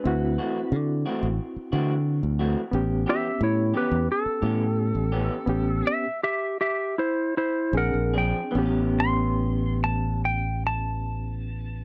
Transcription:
<<
  \new Staff \with { instrumentName = "Electric slide guitar" } { \time 4/4 \key a \mixolydian \tempo 4 = 84 << { r1 | r8 g'8 e'8 g'8 r2 | r8 <g' e''>8 <g' e''>8 <g' e''>8 <e' c''>8 <e' c''>8 bes'8 r8 | r8 c'''4 a''8 g''8 a''4. | } \\ { b'4 r2. | r8 e''8 cis''8 b'8 a'2~ | a'4 r2 fis''8 g''8 | r1 | } >> }
  \new Staff \with { instrumentName = "Reed electric piano" } { \time 4/4 \key a \mixolydian <c' e' fis'>1 | <b cis' g'>2~ <b cis' g'>8 <b cis' g'>4. | <b cis' g'>4 r2 <c' d' aes'>4 | <b cis' g'>1 | }
  \new Staff \with { instrumentName = "Clean electric guitar" } { \time 4/4 \key a \mixolydian r8 <e a c' fis'>8 r8 <e a c' fis'>8 r8 <e a c' fis'>8 r8 <e a c' fis'>8 | r8 <e b cis' g'>8 r8 <e b cis' g'>8 r8 <e b cis' g'>8 r8 <e b cis' g'>8 | r2. r8 <f c' d' aes'>8 | <e b cis' g'>1 | }
  \new Staff \with { instrumentName = "Fingered electric bass" } { \clef bass \time 4/4 \key a \mixolydian d,8 r8 d8 r16 a,,16 r8 d8. d,8 r16 | a,,8 r8 a,8 r16 e,16 r8 a,8. a,,8 r16 | a,,8 r2 r8 bes,,16 bes,,8 r16 | a,,1 | }
>>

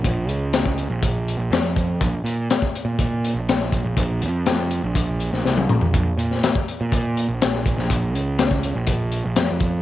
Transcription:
<<
  \new Staff \with { instrumentName = "Picked electric bass" } { \clef bass \time 4/4 \key bes \minor \tempo 4 = 122 bes,,8 des,4~ des,16 bes,,4 bes,,16 f,16 f,8. | bes,,16 r16 bes,8 r8. bes,4 bes,,4 bes,,16 | bes,,8 f,4~ f,16 bes,,4 bes,,16 c,8 bes,,8 | bes,,16 r16 bes,8 r8. bes,4 bes,,4 bes,,16 |
bes,,8 des,4~ des,16 bes,,4 bes,,16 f,16 f,8. | }
  \new DrumStaff \with { instrumentName = "Drums" } \drummode { \time 4/4 <hh bd>8 hh8 <hh sn>16 bd16 hh8 <hh bd>8 hh8 <hh sn>8 <hh bd>8 | <hh bd>8 hh8 <hh sn>16 bd16 hh8 <hh bd>8 hh8 <hh sn>8 <hh bd>8 | <hh bd>8 hh8 <hh sn>8 hh8 <hh bd>8 hh16 sn16 sn16 tommh16 toml16 tomfh16 | <hh bd>8 hh16 sn16 <hh sn>16 bd16 hh8 <hh bd>8 hh8 <hh sn>16 sn16 <hh bd>16 sn16 |
<hh bd>8 hh8 <hh sn>16 bd16 hh8 <hh bd>8 hh8 <hh sn>8 <hh bd>8 | }
>>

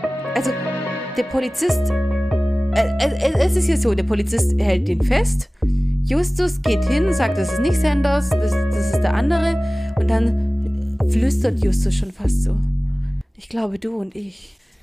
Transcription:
<<
  \new Staff \with { instrumentName = "Grand piano" } { \time 4/4 \key b \mixolydian \tempo 4 = 145 dis''8 cis''8 cis''8 dis''8 cis''2 | dis''8 cis''8 cis''8 dis''8 r8 e''4. | r1 | r1 |
dis''8 cis''8 cis''8 dis''8 cis''2 | dis''8 cis''8 cis''8 dis''8 r8 e''4. | r1 | r1 | }
  \new Staff \with { instrumentName = "String section" } { \clef bass \time 4/4 \key b \mixolydian <cis fis b dis'>1 | r1 | r1 | r1 |
r1 | r1 | r1 | r1 | }
  \new Staff \with { instrumentName = "808-style bass" } { \clef bass \time 4/4 \key b \mixolydian r1 | cis,4. cis,2~ cis,8 | cis,2~ cis,8 cis,4 gis,16 cis,16 | fis,,4 r8 fis,,2~ fis,,8 |
b,,4~ b,,16 fis,8~ fis,32 b,,8~ b,,32 b,,4. | cis,4. cis,2~ cis,8 | cis,2~ cis,8 cis,4 gis,16 cis,16 | fis,,4 r8 fis,,2~ fis,,8 | }
>>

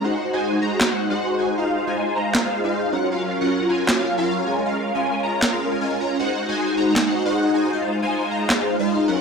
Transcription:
<<
  \new Staff \with { instrumentName = "Analog polysynth" } { \time 4/4 \key f \phrygian \tempo 4 = 156 <aes ees' ges' c'' ges''>8. <aes ees' ges' c'' aes''>8. <aes ees' ges' c'' bes''>8. <aes ees' ges' c'' ges''>8 <aes ees' ges' c'' ges''>8. <aes ees' ges' c'' aes''>8 | <aes ees' f' c'' f''>8. <aes ees' f' c'' aes''>8. <aes ees' f' c'' bes''>8. <aes ees' f' c'' f''>8 <aes ees' f' c'' f''>8. <ges des' f' bes' ges''>8 | <ges des' f' bes' f''>8. <ges des' f' bes' ges''>8. <ges des' f' bes' aes''>8. <ges des' f' bes' f''>8 <ges des' f' bes' f''>8. <aes des' f' bes' aes''>8 | <aes des' f' bes' f''>8. <aes des' f' bes' aes''>8. <aes des' f' bes' bes''>8. <aes des' f' bes' f''>8 <aes des' f' bes' aes''>16 <aes des' f' bes' aes''>8 <aes des' f' bes' bes''>8 |
<aes ees' ges' c'' ges''>8. <aes ees' ges' c'' aes''>8. <aes ees' ges' c'' bes''>8. <aes ees' ges' c'' ges''>8 <aes ees' ges' c'' ges''>8. <aes ees' ges' c'' aes''>8 | <aes ees' f' c'' f''>8. <aes ees' f' c'' aes''>8. <aes ees' f' c'' bes''>8. <aes ees' f' c'' f''>8 <aes ees' f' c'' f''>8. <ges des' f' bes' ges''>8 | }
  \new DrumStaff \with { instrumentName = "Drums" } \drummode { \time 4/4 r4 r4 <hc sn>4 r4 | r4 r4 <hc sn>4 r4 | r4 r4 <hc sn>4 r4 | r4 r4 <hc sn>4 r4 |
r4 r4 <hc sn>4 r4 | r4 r4 <hc sn>4 r4 | }
>>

